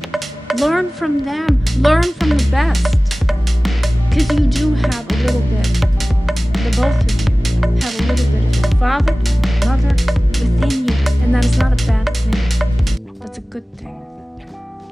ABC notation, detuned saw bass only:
X:1
M:4/4
L:1/8
Q:"Swing 16ths" 1/4=166
K:Bbm
V:1 name="Detuned saw bass" clef=bass
z8 | B,,,3 z D,,2 B,,,2 | z2 B,,,3 B,,,3 | B,,,3 z D,,2 B,,,2 |
B,,,6 B,,,2 | B,,,3 z D,,2 B,,,2 | z2 B,,,3 B,,,3 | B,,,3 z D,,2 B,,,2 |
B,,,6 B,,,2 |]